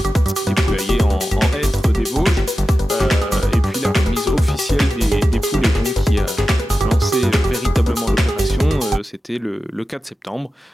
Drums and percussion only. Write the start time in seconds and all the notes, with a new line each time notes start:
0.05 closed hi-hat, shaker
0.15 kick, closed hi-hat, shaker
0.26 closed hi-hat, shaker
0.36 open hi-hat, shaker
0.47 closed hi-hat, shaker
0.57 kick, snare, closed hi-hat, shaker
0.68 closed hi-hat, shaker
0.79 open hi-hat, shaker
0.89 closed hi-hat, shaker
1.00 kick, closed hi-hat, shaker
1.10 closed hi-hat, shaker
1.21 open hi-hat, shaker
1.31 closed hi-hat, shaker
1.42 kick, snare, closed hi-hat, shaker
1.53 closed hi-hat, shaker
1.63 open hi-hat, shaker
1.74 closed hi-hat, shaker
1.84 kick, closed hi-hat, shaker
1.95 closed hi-hat, shaker
2.05 open hi-hat, shaker
2.16 closed hi-hat, shaker
2.26 kick, snare, closed hi-hat, shaker
2.37 snare, closed hi-hat, shaker
2.48 open hi-hat, shaker
2.58 closed hi-hat, shaker
2.69 kick, closed hi-hat, shaker
2.79 closed hi-hat, shaker
2.90 open hi-hat, shaker
3.00 snare, closed hi-hat, shaker
3.11 kick, snare, closed hi-hat, shaker
3.21 closed hi-hat, shaker
3.32 open hi-hat, shaker
3.43 closed hi-hat, shaker
3.53 kick, closed hi-hat, shaker
3.64 closed hi-hat, shaker
3.74 open hi-hat, shaker
3.85 closed hi-hat, shaker
3.95 kick, snare, closed hi-hat, shaker
4.06 closed hi-hat, shaker
4.16 open hi-hat, shaker
4.27 closed hi-hat, shaker
4.38 kick, closed hi-hat, shaker
4.48 closed hi-hat, shaker
4.59 open hi-hat, shaker
4.69 closed hi-hat, shaker
4.80 kick, snare, closed hi-hat, shaker
4.90 closed hi-hat, shaker
5.01 open hi-hat, shaker
5.11 closed hi-hat, shaker
5.22 kick, closed hi-hat, shaker
5.32 closed hi-hat, shaker
5.43 open hi-hat, shaker
5.54 closed hi-hat, shaker
5.64 kick, snare, closed hi-hat, shaker
5.75 snare, closed hi-hat, shaker
5.85 open hi-hat, shaker
5.96 closed hi-hat, shaker
6.06 kick, closed hi-hat, shaker
6.17 closed hi-hat, shaker
6.28 open hi-hat, shaker
6.38 snare, closed hi-hat, shaker
6.49 kick, snare, closed hi-hat, shaker
6.59 closed hi-hat, shaker
6.70 open hi-hat, shaker
6.81 closed hi-hat, shaker
6.91 kick, closed hi-hat, shaker
7.02 closed hi-hat, shaker
7.12 open hi-hat, shaker
7.23 closed hi-hat, shaker
7.33 kick, snare, closed hi-hat, shaker
7.44 closed hi-hat, shaker
7.54 open hi-hat, shaker
7.64 closed hi-hat, shaker
7.75 kick, closed hi-hat, shaker
7.86 closed hi-hat, shaker
7.96 open hi-hat, shaker
8.07 closed hi-hat, shaker
8.18 kick, snare, closed hi-hat, shaker
8.29 closed hi-hat, shaker
8.39 open hi-hat, shaker
8.49 closed hi-hat, shaker
8.60 kick, closed hi-hat, shaker
8.71 closed hi-hat, shaker
8.81 open hi-hat, shaker
8.92 closed hi-hat, shaker